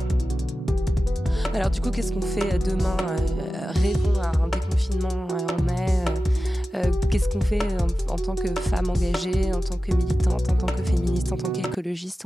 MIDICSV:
0, 0, Header, 1, 5, 480
1, 0, Start_track
1, 0, Key_signature, 2, "minor"
1, 0, Tempo, 384615
1, 850, Time_signature, 4, 2, 24, 8
1, 14660, End_track
2, 0, Start_track
2, 0, Title_t, "Synth keys"
2, 0, Program_c, 0, 88
2, 0, Note_on_c, 0, 66, 93
2, 225, Note_off_c, 0, 66, 0
2, 251, Note_on_c, 0, 64, 74
2, 356, Note_off_c, 0, 64, 0
2, 372, Note_on_c, 0, 66, 89
2, 582, Note_off_c, 0, 66, 0
2, 849, Note_on_c, 0, 67, 115
2, 1300, Note_off_c, 0, 67, 0
2, 1326, Note_on_c, 0, 71, 90
2, 1666, Note_off_c, 0, 71, 0
2, 1691, Note_on_c, 0, 69, 80
2, 2255, Note_off_c, 0, 69, 0
2, 2288, Note_on_c, 0, 67, 80
2, 2499, Note_off_c, 0, 67, 0
2, 2530, Note_on_c, 0, 66, 85
2, 2740, Note_off_c, 0, 66, 0
2, 2770, Note_on_c, 0, 66, 107
2, 3446, Note_off_c, 0, 66, 0
2, 3488, Note_on_c, 0, 67, 79
2, 3699, Note_off_c, 0, 67, 0
2, 3729, Note_on_c, 0, 66, 100
2, 4068, Note_off_c, 0, 66, 0
2, 4089, Note_on_c, 0, 64, 73
2, 4195, Note_off_c, 0, 64, 0
2, 4211, Note_on_c, 0, 67, 89
2, 4421, Note_off_c, 0, 67, 0
2, 4689, Note_on_c, 0, 66, 112
2, 5141, Note_off_c, 0, 66, 0
2, 5167, Note_on_c, 0, 71, 94
2, 5507, Note_off_c, 0, 71, 0
2, 5527, Note_on_c, 0, 69, 83
2, 6092, Note_off_c, 0, 69, 0
2, 6130, Note_on_c, 0, 67, 82
2, 6340, Note_off_c, 0, 67, 0
2, 6374, Note_on_c, 0, 66, 80
2, 6583, Note_off_c, 0, 66, 0
2, 6605, Note_on_c, 0, 66, 123
2, 7284, Note_off_c, 0, 66, 0
2, 7329, Note_on_c, 0, 67, 85
2, 7540, Note_off_c, 0, 67, 0
2, 7564, Note_on_c, 0, 66, 95
2, 7905, Note_off_c, 0, 66, 0
2, 7931, Note_on_c, 0, 64, 76
2, 8036, Note_off_c, 0, 64, 0
2, 8052, Note_on_c, 0, 66, 92
2, 8262, Note_off_c, 0, 66, 0
2, 8529, Note_on_c, 0, 67, 121
2, 8980, Note_off_c, 0, 67, 0
2, 9007, Note_on_c, 0, 71, 88
2, 9347, Note_off_c, 0, 71, 0
2, 9372, Note_on_c, 0, 69, 84
2, 9935, Note_off_c, 0, 69, 0
2, 9969, Note_on_c, 0, 67, 83
2, 10180, Note_off_c, 0, 67, 0
2, 10212, Note_on_c, 0, 66, 88
2, 10421, Note_off_c, 0, 66, 0
2, 10452, Note_on_c, 0, 66, 108
2, 11127, Note_off_c, 0, 66, 0
2, 11169, Note_on_c, 0, 67, 81
2, 11380, Note_off_c, 0, 67, 0
2, 11410, Note_on_c, 0, 66, 97
2, 11748, Note_off_c, 0, 66, 0
2, 11770, Note_on_c, 0, 64, 74
2, 11875, Note_off_c, 0, 64, 0
2, 11892, Note_on_c, 0, 67, 91
2, 12102, Note_off_c, 0, 67, 0
2, 12369, Note_on_c, 0, 66, 114
2, 12820, Note_off_c, 0, 66, 0
2, 12847, Note_on_c, 0, 71, 92
2, 13187, Note_off_c, 0, 71, 0
2, 13205, Note_on_c, 0, 69, 85
2, 13771, Note_off_c, 0, 69, 0
2, 13810, Note_on_c, 0, 67, 82
2, 14020, Note_off_c, 0, 67, 0
2, 14054, Note_on_c, 0, 66, 83
2, 14263, Note_off_c, 0, 66, 0
2, 14285, Note_on_c, 0, 66, 120
2, 14660, Note_off_c, 0, 66, 0
2, 14660, End_track
3, 0, Start_track
3, 0, Title_t, "Tine electric piano"
3, 0, Program_c, 1, 4
3, 0, Control_c, 1, 64, 127
3, 0, Note_on_c, 1, 47, 89
3, 0, Note_on_c, 1, 50, 78
3, 0, Note_on_c, 1, 54, 96
3, 0, Note_on_c, 1, 59, 87
3, 133, Note_off_c, 1, 47, 0
3, 133, Note_on_c, 1, 47, 80
3, 368, Note_off_c, 1, 50, 0
3, 368, Note_on_c, 1, 50, 86
3, 608, Note_off_c, 1, 54, 0
3, 849, Note_off_c, 1, 50, 0
3, 850, Note_off_c, 1, 59, 0
3, 851, Note_off_c, 1, 47, 0
3, 852, Note_on_c, 1, 52, 90
3, 867, Control_c, 1, 64, 0
3, 1118, Control_c, 1, 64, 127
3, 1328, Note_on_c, 1, 59, 87
3, 1567, Note_on_c, 1, 64, 85
3, 2029, Note_off_c, 1, 52, 0
3, 2044, Note_on_c, 1, 52, 81
3, 2292, Note_on_c, 1, 55, 88
3, 2529, Note_off_c, 1, 59, 0
3, 2752, Note_off_c, 1, 52, 0
3, 2767, Note_on_c, 1, 52, 84
3, 2768, Note_off_c, 1, 64, 0
3, 3251, Note_on_c, 1, 59, 87
3, 3489, Note_on_c, 1, 64, 78
3, 3491, Note_off_c, 1, 55, 0
3, 3951, Note_off_c, 1, 52, 0
3, 3966, Note_on_c, 1, 52, 81
3, 4212, Note_on_c, 1, 55, 90
3, 4450, Note_off_c, 1, 59, 0
3, 4688, Note_off_c, 1, 52, 0
3, 4689, Note_off_c, 1, 64, 0
3, 4690, Note_off_c, 1, 55, 0
3, 4706, Control_c, 1, 64, 0
3, 12369, Note_on_c, 1, 47, 95
3, 12630, Control_c, 1, 64, 127
3, 12848, Note_on_c, 1, 54, 85
3, 13085, Note_on_c, 1, 59, 92
3, 13564, Note_off_c, 1, 47, 0
3, 13579, Note_on_c, 1, 47, 86
3, 13811, Note_on_c, 1, 50, 78
3, 14049, Note_off_c, 1, 54, 0
3, 14275, Note_off_c, 1, 47, 0
3, 14287, Note_off_c, 1, 59, 0
3, 14290, Note_on_c, 1, 47, 97
3, 14660, Note_off_c, 1, 47, 0
3, 14660, Note_off_c, 1, 50, 0
3, 14660, End_track
4, 0, Start_track
4, 0, Title_t, "808-style bass"
4, 0, Program_c, 2, 38
4, 128, Note_on_c, 2, 35, 103
4, 590, Note_off_c, 2, 35, 0
4, 849, Note_on_c, 2, 28, 116
4, 1080, Note_off_c, 2, 28, 0
4, 1090, Note_on_c, 2, 28, 101
4, 1201, Note_off_c, 2, 28, 0
4, 1209, Note_on_c, 2, 28, 106
4, 1449, Note_on_c, 2, 43, 96
4, 1468, Note_off_c, 2, 28, 0
4, 1561, Note_off_c, 2, 43, 0
4, 1568, Note_on_c, 2, 28, 103
4, 2029, Note_off_c, 2, 28, 0
4, 2048, Note_on_c, 2, 28, 106
4, 3086, Note_off_c, 2, 28, 0
4, 3129, Note_on_c, 2, 28, 102
4, 3475, Note_off_c, 2, 28, 0
4, 3488, Note_on_c, 2, 28, 101
4, 3719, Note_off_c, 2, 28, 0
4, 3969, Note_on_c, 2, 28, 106
4, 4199, Note_off_c, 2, 28, 0
4, 4689, Note_on_c, 2, 35, 114
4, 4920, Note_off_c, 2, 35, 0
4, 4930, Note_on_c, 2, 42, 104
4, 5041, Note_off_c, 2, 42, 0
4, 5049, Note_on_c, 2, 35, 104
4, 5395, Note_off_c, 2, 35, 0
4, 5408, Note_on_c, 2, 35, 108
4, 5770, Note_on_c, 2, 42, 105
4, 5789, Note_off_c, 2, 35, 0
4, 5881, Note_off_c, 2, 42, 0
4, 5888, Note_on_c, 2, 35, 107
4, 6465, Note_off_c, 2, 35, 0
4, 6969, Note_on_c, 2, 47, 104
4, 7315, Note_off_c, 2, 47, 0
4, 7328, Note_on_c, 2, 35, 107
4, 7790, Note_off_c, 2, 35, 0
4, 7808, Note_on_c, 2, 35, 104
4, 8270, Note_off_c, 2, 35, 0
4, 8529, Note_on_c, 2, 28, 112
4, 8760, Note_off_c, 2, 28, 0
4, 8770, Note_on_c, 2, 28, 104
4, 8882, Note_off_c, 2, 28, 0
4, 8889, Note_on_c, 2, 28, 109
4, 9130, Note_on_c, 2, 43, 96
4, 9149, Note_off_c, 2, 28, 0
4, 9241, Note_off_c, 2, 43, 0
4, 9249, Note_on_c, 2, 28, 106
4, 9710, Note_off_c, 2, 28, 0
4, 9729, Note_on_c, 2, 28, 106
4, 10766, Note_off_c, 2, 28, 0
4, 10809, Note_on_c, 2, 28, 105
4, 11155, Note_off_c, 2, 28, 0
4, 11169, Note_on_c, 2, 28, 110
4, 11399, Note_off_c, 2, 28, 0
4, 11649, Note_on_c, 2, 28, 109
4, 12130, Note_on_c, 2, 31, 99
4, 12149, Note_off_c, 2, 28, 0
4, 12250, Note_on_c, 2, 28, 100
4, 12268, Note_off_c, 2, 31, 0
4, 12364, Note_off_c, 2, 28, 0
4, 12370, Note_on_c, 2, 35, 114
4, 12600, Note_off_c, 2, 35, 0
4, 12610, Note_on_c, 2, 42, 104
4, 12722, Note_off_c, 2, 42, 0
4, 12729, Note_on_c, 2, 35, 104
4, 13075, Note_off_c, 2, 35, 0
4, 13089, Note_on_c, 2, 35, 111
4, 13450, Note_on_c, 2, 42, 101
4, 13469, Note_off_c, 2, 35, 0
4, 13564, Note_off_c, 2, 42, 0
4, 13569, Note_on_c, 2, 35, 107
4, 14145, Note_off_c, 2, 35, 0
4, 14660, End_track
5, 0, Start_track
5, 0, Title_t, "Drums"
5, 4, Note_on_c, 9, 42, 57
5, 123, Note_off_c, 9, 42, 0
5, 123, Note_on_c, 9, 42, 81
5, 128, Note_on_c, 9, 36, 93
5, 246, Note_off_c, 9, 42, 0
5, 246, Note_on_c, 9, 42, 69
5, 253, Note_off_c, 9, 36, 0
5, 371, Note_off_c, 9, 42, 0
5, 375, Note_on_c, 9, 42, 85
5, 488, Note_off_c, 9, 42, 0
5, 488, Note_on_c, 9, 42, 61
5, 606, Note_off_c, 9, 42, 0
5, 606, Note_on_c, 9, 42, 80
5, 731, Note_off_c, 9, 42, 0
5, 849, Note_on_c, 9, 36, 123
5, 849, Note_on_c, 9, 42, 72
5, 968, Note_off_c, 9, 42, 0
5, 968, Note_on_c, 9, 42, 55
5, 974, Note_off_c, 9, 36, 0
5, 1083, Note_off_c, 9, 42, 0
5, 1083, Note_on_c, 9, 42, 79
5, 1090, Note_on_c, 9, 36, 100
5, 1207, Note_off_c, 9, 42, 0
5, 1209, Note_off_c, 9, 36, 0
5, 1209, Note_on_c, 9, 36, 100
5, 1209, Note_on_c, 9, 42, 51
5, 1333, Note_off_c, 9, 36, 0
5, 1334, Note_off_c, 9, 42, 0
5, 1337, Note_on_c, 9, 42, 70
5, 1444, Note_off_c, 9, 42, 0
5, 1444, Note_on_c, 9, 42, 62
5, 1568, Note_on_c, 9, 36, 93
5, 1569, Note_off_c, 9, 42, 0
5, 1573, Note_on_c, 9, 42, 62
5, 1693, Note_off_c, 9, 36, 0
5, 1698, Note_off_c, 9, 42, 0
5, 1810, Note_on_c, 9, 38, 126
5, 1810, Note_on_c, 9, 42, 86
5, 1924, Note_off_c, 9, 42, 0
5, 1924, Note_on_c, 9, 42, 56
5, 1935, Note_off_c, 9, 38, 0
5, 2043, Note_off_c, 9, 42, 0
5, 2043, Note_on_c, 9, 42, 80
5, 2048, Note_on_c, 9, 36, 95
5, 2166, Note_off_c, 9, 42, 0
5, 2166, Note_on_c, 9, 42, 68
5, 2173, Note_off_c, 9, 36, 0
5, 2290, Note_off_c, 9, 42, 0
5, 2296, Note_on_c, 9, 42, 87
5, 2410, Note_off_c, 9, 42, 0
5, 2410, Note_on_c, 9, 42, 59
5, 2527, Note_off_c, 9, 42, 0
5, 2527, Note_on_c, 9, 42, 81
5, 2652, Note_off_c, 9, 42, 0
5, 2769, Note_on_c, 9, 42, 70
5, 2888, Note_off_c, 9, 42, 0
5, 2888, Note_on_c, 9, 42, 53
5, 3003, Note_off_c, 9, 42, 0
5, 3003, Note_on_c, 9, 42, 77
5, 3009, Note_on_c, 9, 38, 90
5, 3127, Note_off_c, 9, 42, 0
5, 3129, Note_on_c, 9, 36, 101
5, 3129, Note_on_c, 9, 42, 52
5, 3134, Note_off_c, 9, 38, 0
5, 3254, Note_off_c, 9, 36, 0
5, 3254, Note_off_c, 9, 42, 0
5, 3257, Note_on_c, 9, 42, 71
5, 3364, Note_off_c, 9, 42, 0
5, 3364, Note_on_c, 9, 42, 65
5, 3488, Note_on_c, 9, 36, 92
5, 3489, Note_off_c, 9, 42, 0
5, 3493, Note_on_c, 9, 46, 92
5, 3613, Note_off_c, 9, 36, 0
5, 3618, Note_off_c, 9, 46, 0
5, 3730, Note_on_c, 9, 38, 127
5, 3730, Note_on_c, 9, 42, 87
5, 3844, Note_off_c, 9, 42, 0
5, 3844, Note_on_c, 9, 42, 53
5, 3854, Note_off_c, 9, 38, 0
5, 3964, Note_off_c, 9, 42, 0
5, 3964, Note_on_c, 9, 42, 77
5, 3969, Note_on_c, 9, 36, 90
5, 4086, Note_off_c, 9, 42, 0
5, 4086, Note_on_c, 9, 42, 72
5, 4093, Note_off_c, 9, 36, 0
5, 4211, Note_off_c, 9, 42, 0
5, 4689, Note_on_c, 9, 36, 123
5, 4689, Note_on_c, 9, 42, 71
5, 4689, Note_on_c, 9, 49, 102
5, 4808, Note_off_c, 9, 42, 0
5, 4808, Note_on_c, 9, 42, 57
5, 4814, Note_off_c, 9, 36, 0
5, 4814, Note_off_c, 9, 49, 0
5, 4922, Note_off_c, 9, 42, 0
5, 4922, Note_on_c, 9, 42, 78
5, 4930, Note_on_c, 9, 36, 103
5, 5047, Note_off_c, 9, 42, 0
5, 5049, Note_off_c, 9, 36, 0
5, 5049, Note_on_c, 9, 36, 106
5, 5049, Note_on_c, 9, 42, 53
5, 5174, Note_off_c, 9, 36, 0
5, 5174, Note_off_c, 9, 42, 0
5, 5177, Note_on_c, 9, 42, 72
5, 5284, Note_off_c, 9, 42, 0
5, 5284, Note_on_c, 9, 42, 67
5, 5408, Note_on_c, 9, 36, 91
5, 5409, Note_off_c, 9, 42, 0
5, 5413, Note_on_c, 9, 42, 63
5, 5533, Note_off_c, 9, 36, 0
5, 5538, Note_off_c, 9, 42, 0
5, 5650, Note_on_c, 9, 38, 127
5, 5650, Note_on_c, 9, 42, 92
5, 5764, Note_off_c, 9, 42, 0
5, 5764, Note_on_c, 9, 42, 57
5, 5774, Note_off_c, 9, 38, 0
5, 5883, Note_off_c, 9, 42, 0
5, 5883, Note_on_c, 9, 42, 83
5, 5888, Note_on_c, 9, 36, 97
5, 6006, Note_off_c, 9, 42, 0
5, 6006, Note_on_c, 9, 42, 73
5, 6013, Note_off_c, 9, 36, 0
5, 6130, Note_off_c, 9, 42, 0
5, 6135, Note_on_c, 9, 42, 87
5, 6249, Note_off_c, 9, 42, 0
5, 6249, Note_on_c, 9, 42, 58
5, 6367, Note_off_c, 9, 42, 0
5, 6367, Note_on_c, 9, 42, 84
5, 6491, Note_off_c, 9, 42, 0
5, 6609, Note_on_c, 9, 42, 73
5, 6728, Note_off_c, 9, 42, 0
5, 6728, Note_on_c, 9, 42, 55
5, 6842, Note_off_c, 9, 42, 0
5, 6842, Note_on_c, 9, 42, 77
5, 6849, Note_on_c, 9, 38, 91
5, 6967, Note_off_c, 9, 42, 0
5, 6969, Note_on_c, 9, 36, 100
5, 6969, Note_on_c, 9, 42, 52
5, 6974, Note_off_c, 9, 38, 0
5, 7094, Note_off_c, 9, 36, 0
5, 7094, Note_off_c, 9, 42, 0
5, 7097, Note_on_c, 9, 42, 73
5, 7203, Note_off_c, 9, 42, 0
5, 7203, Note_on_c, 9, 42, 64
5, 7328, Note_off_c, 9, 42, 0
5, 7328, Note_on_c, 9, 36, 92
5, 7332, Note_on_c, 9, 46, 92
5, 7453, Note_off_c, 9, 36, 0
5, 7457, Note_off_c, 9, 46, 0
5, 7570, Note_on_c, 9, 38, 127
5, 7570, Note_on_c, 9, 42, 91
5, 7684, Note_off_c, 9, 42, 0
5, 7684, Note_on_c, 9, 42, 56
5, 7694, Note_off_c, 9, 38, 0
5, 7803, Note_off_c, 9, 42, 0
5, 7803, Note_on_c, 9, 42, 80
5, 7809, Note_on_c, 9, 36, 96
5, 7926, Note_off_c, 9, 42, 0
5, 7926, Note_on_c, 9, 42, 72
5, 7933, Note_off_c, 9, 36, 0
5, 8051, Note_off_c, 9, 42, 0
5, 8056, Note_on_c, 9, 42, 86
5, 8169, Note_off_c, 9, 42, 0
5, 8169, Note_on_c, 9, 42, 59
5, 8287, Note_off_c, 9, 42, 0
5, 8287, Note_on_c, 9, 42, 80
5, 8412, Note_off_c, 9, 42, 0
5, 8529, Note_on_c, 9, 42, 72
5, 8530, Note_on_c, 9, 36, 125
5, 8649, Note_off_c, 9, 42, 0
5, 8649, Note_on_c, 9, 42, 55
5, 8654, Note_off_c, 9, 36, 0
5, 8763, Note_off_c, 9, 42, 0
5, 8763, Note_on_c, 9, 42, 80
5, 8770, Note_on_c, 9, 36, 105
5, 8888, Note_off_c, 9, 42, 0
5, 8889, Note_off_c, 9, 36, 0
5, 8889, Note_on_c, 9, 36, 103
5, 8890, Note_on_c, 9, 42, 55
5, 9014, Note_off_c, 9, 36, 0
5, 9015, Note_off_c, 9, 42, 0
5, 9017, Note_on_c, 9, 42, 72
5, 9125, Note_off_c, 9, 42, 0
5, 9125, Note_on_c, 9, 42, 63
5, 9249, Note_off_c, 9, 42, 0
5, 9249, Note_on_c, 9, 36, 95
5, 9253, Note_on_c, 9, 42, 65
5, 9373, Note_off_c, 9, 36, 0
5, 9378, Note_off_c, 9, 42, 0
5, 9490, Note_on_c, 9, 38, 127
5, 9490, Note_on_c, 9, 42, 88
5, 9604, Note_off_c, 9, 42, 0
5, 9604, Note_on_c, 9, 42, 56
5, 9615, Note_off_c, 9, 38, 0
5, 9724, Note_off_c, 9, 42, 0
5, 9724, Note_on_c, 9, 42, 82
5, 9729, Note_on_c, 9, 36, 98
5, 9846, Note_off_c, 9, 42, 0
5, 9846, Note_on_c, 9, 42, 73
5, 9854, Note_off_c, 9, 36, 0
5, 9971, Note_off_c, 9, 42, 0
5, 9976, Note_on_c, 9, 42, 90
5, 10089, Note_off_c, 9, 42, 0
5, 10089, Note_on_c, 9, 42, 61
5, 10207, Note_off_c, 9, 42, 0
5, 10207, Note_on_c, 9, 42, 83
5, 10332, Note_off_c, 9, 42, 0
5, 10449, Note_on_c, 9, 42, 75
5, 10568, Note_off_c, 9, 42, 0
5, 10568, Note_on_c, 9, 42, 58
5, 10683, Note_off_c, 9, 42, 0
5, 10683, Note_on_c, 9, 42, 77
5, 10690, Note_on_c, 9, 38, 92
5, 10808, Note_off_c, 9, 42, 0
5, 10809, Note_on_c, 9, 36, 105
5, 10810, Note_on_c, 9, 42, 52
5, 10814, Note_off_c, 9, 38, 0
5, 10934, Note_off_c, 9, 36, 0
5, 10935, Note_off_c, 9, 42, 0
5, 10937, Note_on_c, 9, 42, 75
5, 11045, Note_off_c, 9, 42, 0
5, 11045, Note_on_c, 9, 42, 65
5, 11168, Note_on_c, 9, 36, 94
5, 11169, Note_off_c, 9, 42, 0
5, 11173, Note_on_c, 9, 46, 92
5, 11293, Note_off_c, 9, 36, 0
5, 11298, Note_off_c, 9, 46, 0
5, 11410, Note_on_c, 9, 38, 127
5, 11410, Note_on_c, 9, 42, 89
5, 11524, Note_off_c, 9, 42, 0
5, 11524, Note_on_c, 9, 42, 55
5, 11535, Note_off_c, 9, 38, 0
5, 11644, Note_off_c, 9, 42, 0
5, 11644, Note_on_c, 9, 42, 82
5, 11649, Note_on_c, 9, 36, 95
5, 11767, Note_off_c, 9, 42, 0
5, 11767, Note_on_c, 9, 42, 70
5, 11774, Note_off_c, 9, 36, 0
5, 11891, Note_off_c, 9, 42, 0
5, 11896, Note_on_c, 9, 42, 88
5, 12009, Note_off_c, 9, 42, 0
5, 12009, Note_on_c, 9, 42, 60
5, 12127, Note_off_c, 9, 42, 0
5, 12127, Note_on_c, 9, 42, 82
5, 12252, Note_off_c, 9, 42, 0
5, 12370, Note_on_c, 9, 36, 121
5, 12370, Note_on_c, 9, 42, 73
5, 12489, Note_off_c, 9, 42, 0
5, 12489, Note_on_c, 9, 42, 54
5, 12495, Note_off_c, 9, 36, 0
5, 12603, Note_off_c, 9, 42, 0
5, 12603, Note_on_c, 9, 42, 79
5, 12610, Note_on_c, 9, 36, 107
5, 12728, Note_off_c, 9, 42, 0
5, 12729, Note_off_c, 9, 36, 0
5, 12729, Note_on_c, 9, 36, 100
5, 12730, Note_on_c, 9, 42, 53
5, 12854, Note_off_c, 9, 36, 0
5, 12855, Note_off_c, 9, 42, 0
5, 12858, Note_on_c, 9, 42, 74
5, 12965, Note_off_c, 9, 42, 0
5, 12965, Note_on_c, 9, 42, 65
5, 13089, Note_off_c, 9, 42, 0
5, 13089, Note_on_c, 9, 36, 94
5, 13093, Note_on_c, 9, 42, 65
5, 13214, Note_off_c, 9, 36, 0
5, 13218, Note_off_c, 9, 42, 0
5, 13330, Note_on_c, 9, 38, 125
5, 13330, Note_on_c, 9, 42, 90
5, 13445, Note_off_c, 9, 42, 0
5, 13445, Note_on_c, 9, 42, 58
5, 13455, Note_off_c, 9, 38, 0
5, 13564, Note_off_c, 9, 42, 0
5, 13564, Note_on_c, 9, 42, 83
5, 13569, Note_on_c, 9, 36, 96
5, 13686, Note_off_c, 9, 42, 0
5, 13686, Note_on_c, 9, 42, 72
5, 13694, Note_off_c, 9, 36, 0
5, 13811, Note_off_c, 9, 42, 0
5, 13816, Note_on_c, 9, 42, 87
5, 13930, Note_off_c, 9, 42, 0
5, 13930, Note_on_c, 9, 42, 61
5, 14048, Note_off_c, 9, 42, 0
5, 14048, Note_on_c, 9, 42, 83
5, 14172, Note_off_c, 9, 42, 0
5, 14290, Note_on_c, 9, 42, 73
5, 14408, Note_off_c, 9, 42, 0
5, 14408, Note_on_c, 9, 42, 55
5, 14523, Note_off_c, 9, 42, 0
5, 14523, Note_on_c, 9, 42, 81
5, 14530, Note_on_c, 9, 38, 95
5, 14648, Note_off_c, 9, 42, 0
5, 14655, Note_off_c, 9, 38, 0
5, 14660, End_track
0, 0, End_of_file